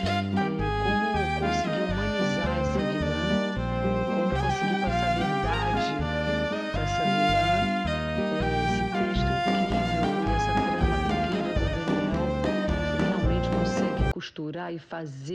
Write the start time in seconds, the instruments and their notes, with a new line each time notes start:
0.03 fretless electric bass G2, trumpet F4, violin F5
0.32 nylon-string guitar G3 C4 D#4 G4
0.36 trumpet G4, violin G5
0.59 fretless electric bass G#1, trumpet G#4, violin G#5
0.88 nylon-string guitar G#3 C4 D#4 G#4
1.14 fretless electric bass D#2, trumpet G4, violin G5
1.41 nylon-string guitar G#3 C4 D#4 G#4, trumpet F4
1.45 violin F5
1.66 nylon-string guitar G#3 C4 D#4 G#4, trumpet D#4, violin D#5
1.89 fretless electric bass G1, trumpet D4, violin D5
2.19 nylon-string guitar G3 B3 D4 G4
2.44 fretless electric bass D2, trumpet C4, violin C5
2.73 nylon-string guitar G3 B3 D4 G4
2.78 trumpet D#4, violin D#5
3.00 fretless electric bass D#2, trumpet D4, violin D5
3.29 nylon-string guitar G3 A#3 D#4 G4
3.56 fretless electric bass A#1, trumpet C4, violin C5
3.82 nylon-string guitar G3 A#3 D#4 G4
4.07 nylon-string guitar G3 A#3 D#4 G4
4.32 fretless electric bass C2, trumpet G4, violin G5
4.40 trumpet G#4, violin G#5
4.49 trumpet G4, violin G5
4.62 nylon-string guitar G3 C4 D#4 G4
4.87 fretless electric bass A#1, trumpet F4, violin F5
5.17 nylon-string guitar G3 C4 D#4 G4, trumpet G4, violin G5
5.43 fretless electric bass G#1, trumpet G#4, violin G#5
5.50 trumpet A#4, violin A#5
5.59 trumpet G#4, violin G#5
5.73 nylon-string guitar G#3 C4 D#4 G#4, trumpet F4, violin F5
5.99 fretless electric bass D#2, trumpet D4, violin D5
6.26 nylon-string guitar G#3 C4 D#4 G#4
6.50 nylon-string guitar G#3 C4 D#4 G#4, trumpet D#4, violin D#5
6.74 fretless electric bass G1, trumpet F4, violin F5
7.04 nylon-string guitar G3 B3 D4 G4
7.29 fretless electric bass G1
7.60 nylon-string guitar G3 B3 D4 G4
7.85 fretless electric bass D#2, trumpet D#4, violin D#5
8.16 nylon-string guitar G3 A#3 D#4 G4
8.40 fretless electric bass A#1, trumpet G4, violin G5
8.68 nylon-string guitar G3 A#3 D#4 G4
8.93 nylon-string guitar G3 A#3 D#4 G4, trumpet F4, violin F5
9.15 fretless electric bass C2, trumpet F4, violin F5, davul low
9.33 davul high
9.45 nylon-string guitar G3 C4 D#4 G4, davul high
9.61 davul high
9.70 fretless electric bass A#1, trumpet F4, violin F5, davul high
10.01 nylon-string guitar G3 C4 D#4 G4, violin G5, davul high
10.05 trumpet G4
10.25 fretless electric bass G#1, trumpet G#4, violin G#5, davul high, davul low
10.42 davul high
10.55 nylon-string guitar G#3 C4 D#4 G#4, davul high
10.81 fretless electric bass D#2, trumpet G4, violin G5, davul low
11.09 nylon-string guitar G#3 C4 D#4 G#4, trumpet F4, violin F5, davul high
11.22 davul high
11.32 nylon-string guitar G#3 C4 D#4 G#4, trumpet D#4, violin D#5, davul high
11.39 trumpet F4, violin F5
11.45 trumpet D#4, violin D#5, davul high
11.56 fretless electric bass G1, trumpet D4, violin D5, davul low
11.65 trumpet D#4, violin D#5
11.72 trumpet D4, violin D5, davul high
11.87 nylon-string guitar G3 B3 D4 G4, davul high
12.02 davul high
12.12 fretless electric bass D2, trumpet C4, violin C5, davul high
12.43 nylon-string guitar G3 B3 D4 G4, trumpet D#4, violin D#5, davul high
12.68 fretless electric bass D#2, trumpet D4, violin D5, davul high, davul low
12.98 nylon-string guitar G3 A#3 D#4 G4, davul high
13.19 fretless electric bass A#1, trumpet D4, violin D5
13.24 trumpet C4, violin C5, davul low
13.38 davul high
13.50 nylon-string guitar G3 A#3 D#4 G4, davul high
13.65 davul high
13.75 nylon-string guitar G3 A#3 D#4 G4, davul high
13.88 davul high
13.98 fretless electric bass C2, trumpet G4, violin G5, davul low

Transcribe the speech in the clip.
é, como conseguir humanizar essa vilã, como conseguir passar verdade com essa vilã é, esse texto incrível e essa trama incrível do Daniel. Ele realmente consegue costurar e fazer.